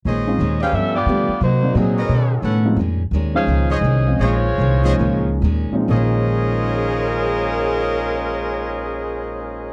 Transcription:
X:1
M:4/4
L:1/8
Q:"Swing" 1/4=159
K:Bbm
V:1 name="Trumpet section"
[Acde]3 [=G_c=d=g]3 z2 | z3 [B_cde]3 [=A=B^c^f]2 | z4 z [Acde] z2 | [Acde] z2 [Acde] z4 |
[Acde]8- | [Acde]8 |]
V:2 name="Saxophone section"
z3 [DAcf] [DF=A=e] [=B,F=G=d]3 | [B,EGc]2 [G,CEA]4 z2 | z3 [DAcf]2 [DAce]3 | [A,Fcd]6 z2 |
[A,DFB]8- | [A,DFB]8 |]
V:3 name="Grand piano"
z [A,CDEF] z4 [=G,=A,=B,=D=G] z | z [G,B,CE=d]3 z3 [F,A,C^C^D] | z3 [F,A,DEc]3 z [F,A,CDF] | z3 [F,A,B,DE]3 z [B,,F,A,CDE] |
[B,,F,A,DEc]8- | [B,,F,A,DEc]8 |]
V:4 name="Steel-string acoustic guitar" clef=bass
[B,,E,A,D] z [B,,E,A,D] z [=G,,F,=B,=D] z [G,,F,B,D] z | [C,G,B,E] z [C,G,B,E] z [=B,,^D,=A,^C] z [B,,D,A,C] z | [B,,E,A,D] z [B,,E,A,D] z [B,,E,A,D] z [B,,E,A,D] z | [B,,E,A,D] z [B,,E,A,D] z [B,,E,A,D] z [B,,E,A,D] z |
[B,,E,A,]8- | [B,,E,A,]8 |]
V:5 name="Upright bass" clef=bass
B,,,2 E,,2 =G,,2 =D, z | C,2 B,,2 =B,,2 =A,,2 | F,,2 E,,2 D,,2 C,,2 | B,,,2 C,,2 D,,2 E,, z |
B,,,8- | B,,,8 |]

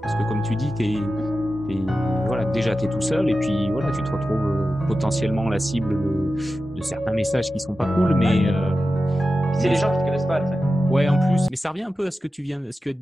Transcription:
X:1
M:4/4
L:1/16
Q:1/4=63
K:C#m
V:1 name="Harp"
[eg]8 f6 d2 | d4 c8 c4 | [K:F#m] e6 g2 f6 f2 |]
V:2 name="Harp"
[A,,,E]4 [CD]4 B,,,4 [CD]4 | C,,4 E,4 [B,D]8 | [K:F#m] [F,,,F,,] C, F, A, C F A c A F C F, C, F, C, F, |]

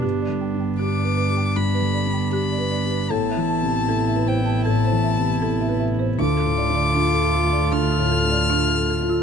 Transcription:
X:1
M:4/4
L:1/16
Q:1/4=78
K:Ddor
V:1 name="Violin"
z4 d'4 b4 b4 | a6 g2 a6 z2 | d'8 f'8 |]
V:2 name="Marimba"
G d g g G d B g G B d g G d d B | A e a a A e c a A c e a A e e c | D A d d D A F d D F A d D A A F |]
V:3 name="Viola"
D16 | E16 | F16 |]
V:4 name="Felt piano"
(3G,,2 D,2 D2 (3G2 B2 G2 (3G,,2 D,2 D2 (3G2 B2 G2 | (3A,,2 E,2 C,2 (3E2 B2 E2 (3A,,2 E,2 C,2 (3E2 B2 E2 | (3D,,2 A,,2 D2 (3F2 A2 F2 (3D,,2 A,,2 D2 (3F2 A2 F2 |]
V:5 name="Cello"
B,16 | B,16 | A,16 |]
V:6 name="Double bass" clef=bass
G,,,16 | A,,,16 | D,,16 |]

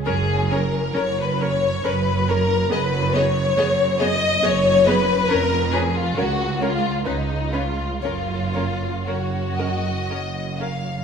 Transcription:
X:1
M:3/4
L:1/16
Q:1/4=68
K:F#
V:1 name="Violin section"
c2 c2 c2 c2 c2 c2 | d2 d2 d2 d2 d2 d2 | c2 c2 c2 c2 c2 c2 | c2 c2 c2 d4 e2 |]
V:2 name="Violin section"
G2 A2 c B c2 B2 A2 | B2 c4 d2 c2 B2 | A2 G E F2 E2 D2 E2 | E4 F6 z2 |]
V:3 name="Viola section"
[CA]2 [CA]2 [CA]2 [CA]2 [CA]2 [CA]2 | [B,G]2 [B,G]2 [B,G]2 [B,G]2 [B,G]2 [B,G]2 | [CB]2 [CB]2 [CA]2 [CA]2 [CB]2 [CB]2 | [CA]2 [CA]2 [CA]2 [CA]2 [CA]2 [CA]2 |]
V:4 name="Cello section" clef=bass
F,,4 F,,4 F,,4 | F,,4 F,,4 F,,4 | E,,4 C,,4 C,,4 | F,,4 F,,4 F,,4 |]
V:5 name="Double bass section" clef=bass
F,,,4 F,,,4 F,,,4 | F,,,4 F,,,4 F,,,4 | E,,,4 C,,4 C,,4 | F,,,4 F,,,4 F,,,4 |]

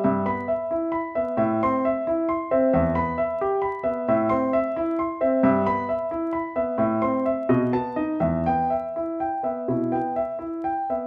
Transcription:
X:1
M:12/8
L:1/8
Q:3/8=88
K:Em
V:1 name="Grand piano"
[G,,e] [B,b] e E b [B,e] [A,,e] [Cc'] e E c' [Ce] | [E,,e] [B,b] e G b [B,e] [A,,e] [Cc'] e E c' [Ce] | [G,,e] [B,b] e E b [B,e] [A,,e] [Cc'] e [B,,^d] [B,a] [^Dd] | [E,,e] [B,g] e E g [B,e] [B,,E] [B,g] e E g [B,e] |]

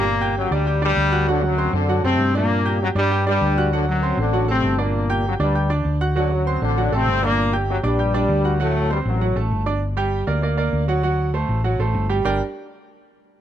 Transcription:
X:1
M:4/4
L:1/8
Q:1/4=197
K:Gm
V:1 name="Grand piano"
z [Ggg']2 [Ddd'] [Ggg'] [Ddd']2 [^F^f^f'] | [^F,^F^f]2 [Ccc']2 [F,Ff] [A,Aa]2 [Ddd']- | [Ddd'] [Ggg']2 [Ddd'] [Ggg'] [Ddd']2 [^F^f^f'] | [^F,^F^f]2 [Ccc']2 [F,Ff] [A,Aa]2 [Ddd']- |
[Ddd'] [Ggg']2 [Ddd'] [Ggg'] [Ddd']2 [^F^f^f'] | [^F,^F^f]2 [Ccc']2 [F,Ff] [A,Aa]2 [Ddd']- | [Ddd'] [Ggg']2 [Ddd'] [Ggg'] [Ddd']2 [^F^f^f'] | [^F,^F^f]2 [Ccc']2 [F,Ff] [A,Aa]2 [Ddd'] |
z [G,Gg]2 [B,Bd] [B,Bd] [B,Bd]2 [^F,^F^f] | [^F,^F^f]2 [A,Ac]2 [F,Ff] [A,Ac]2 [G,Gg] | [G,DGBdg] z6 z |]
V:2 name="Trombone section" clef=bass
[B,,B,]2 [^F,,^F,] [G,,G,]2 [G,,G,]3 | [D,D] [^F,,^F,]2 [D,D]2 [C,C]2 [B,,B,]- | [B,,B,]2 [^F,,^F,] [G,,G,]2 [G,,G,]3 | [D,D] [^F,,^F,]2 [D,D]2 [C,C]2 [B,,B,]- |
[B,,B,]2 [^F,,^F,] [G,,G,]2 z3 | [D,D] [^F,,^F,]2 [D,D]2 [C,C]2 [B,,B,]- | [B,,B,] z [^F,,^F,] [G,,G,]4- [G,,G,] | [A,,A,]2 [G,,G,] [^F,,^F,]2 z3 |
z8 | z8 | z8 |]
V:3 name="Fingered electric bass" clef=bass
G,,,3 D,,3 D,,2- | D,,3 ^F,,2 F,, G,,2- | G,,3 G,,3 D,,2- | D,,3 A,,,3 G,,,2- |
G,,,3 D,,3 D,,2- | D,,3 A,,,2 A,,, G,,,2- | G,,,3 B,,,3 D,,2- | D,,3 A,,,2 A,,, G,,,2- |
G,,,3 D,,3 D,,2- | D,,3 A,,,2 A,,, G,,,2 | G,,, z6 z |]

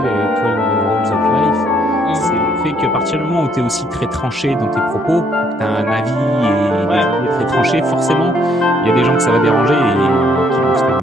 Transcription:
X:1
M:2/4
L:1/16
Q:1/4=110
K:Dm
V:1 name="Flute"
g3 b a2 g2 | a3 b a2 g2 | a3 b a2 e2 | f6 z2 |
z2 a z3 a z | z2 g z3 f z | z2 f z3 f z | z2 b z3 a z |
[K:Cmix] a c' a c' b d' b d' | g c' g c' g c' g c' |]
V:2 name="Oboe"
B4 e4 | d4 ^c4 | A4 A4 | A4 d2 c2 |
z2 f z3 f z | z2 ^c z3 d z | z2 c z3 c z | z2 c z3 c z |
[K:Cmix] A c A c f d f d | c e c e c e c e |]
V:3 name="Bassoon"
G,,4 A,,4 | F,,4 E,,4 | D,,4 ^C,,4 | D,,6 z2 |
F3 G F2 D2 | ^C D E2 D4 | A3 B A G F D | E2 G2 F4 |
[K:Cmix] A3 B A G F2 | G3 A G2 E G |]
V:4 name="Clarinet"
D4 ^C4 | D4 E4 | D4 E4 | F6 z2 |
A,4 D4 | E4 F2 E2 | D8 | C4 A,2 D2- |
[K:Cmix] D8 | C4 B,2 z2 |]
V:5 name="French horn" clef=bass
B,4 A,4- | A,4 ^C4 | F,4 G,4 | F,6 z2 |
D,4 A,4 | A,4 D,4 | F,4 C,4 | C,4 F,4 |
[K:Cmix] F,4 D,4 | C,4 C,4 |]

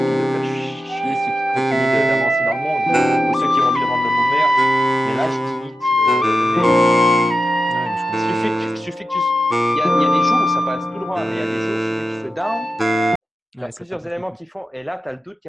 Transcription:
X:1
M:4/4
L:1/16
Q:"Swing 16ths" 1/4=73
K:Bb
V:1 name="Flute"
z4 g4 =e4 g4 | d'2 =b8- b z c'2 d'2 | c'3 b3 a4 z2 c'2 d'2- | d'6 z6 a2 f2 |]
V:2 name="Upright piano"
[=E,=B,CDG]12- [E,B,CDG]2 [E,B,CDG]2- | [=E,=B,CDG]12- [E,B,CDG]2 z2 | [F,CDBc]16 | [F,CDAB]16 |]
V:3 name="Baritone saxophone" clef=bass
C,4 z3 C,4 z3 =B,, z | z6 C,6 z =B,, A,,2 | B,,4 z3 A,,4 z3 B,, z | z6 A,,6 z2 A,,2 |]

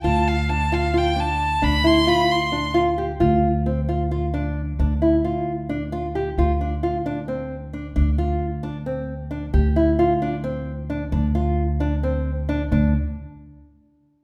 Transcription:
X:1
M:7/8
L:1/8
Q:1/4=133
K:Ddor
V:1 name="Violin"
a f a f g a2 | b c' b c'2 z2 | z6 z | z6 z |
z6 z | z6 z | z6 z | z6 z |
z6 z |]
V:2 name="Nylon-string guitar"
F2 D F F D2 | D E F2 D F G | F2 C F F D2 | D E F2 D F G |
F D F D C2 D | D F2 D C2 D | G E F D C2 D | D F2 D C2 D |
D z6 |]
V:3 name="Upright bass" clef=bass
D,,6- D,, | D,,6- D,, | D,,6- D,, | D,,6- D,, |
D,,6- D,, | D,,6- D,, | D,,6- D,, | D,,6- D,, |
D,, z6 |]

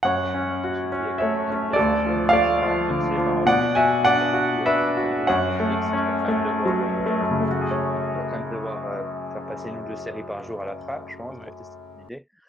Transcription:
X:1
M:3/4
L:1/8
Q:1/4=95
K:F#m
V:1 name="Grand piano"
[cf]3 z [ce]2 | [Ad]2 [d=f]3 z | [df] [eg] [df]2 [Be]2 | [cf]4 z2 |
z6 | z6 |]
V:2 name="Grand piano"
F,, C F C A, C | D,, =F, A, F, D, F, | B,, F D F D F | F,, A, C A, F, A, |
[F,,C,A,FGc]6- | [F,,C,A,FGc]6 |]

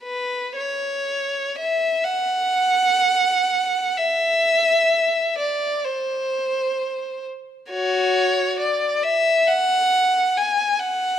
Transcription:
X:1
M:4/4
L:1/8
Q:1/4=64
K:F#m
V:1 name="Violin"
B c2 e f4 | e3 d =c3 z | [Fc]2 d e f2 g f |]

